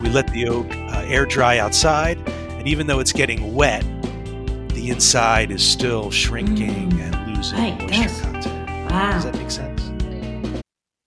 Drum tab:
HH |x-x-x-x-x-x-x-o-|x-x-x-x-x-x-x-o-|x-x-x-x-x-x-x-o-|x-x-x-x-x-x-x-o-|
SD |----o-------o---|----o-------o---|----o-------o---|----o-------o---|
BD |o-o-----o-o-----|o-o-----o-o---o-|o-o-----o-o-----|o-------o-o---o-|

HH |x-x-x-x-x-x-x-o-|x-x-x-x-x-x-----|
SD |----o-------o---|----o-------o-oo|
BD |o-o-----o-o-----|o-o-----o-o-----|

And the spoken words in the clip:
We let the oak uh, air dry outside, and even though it's getting wet, the inside is still shrinking Mm. and losing Right, moisture does. content. Wow. Does that make sense?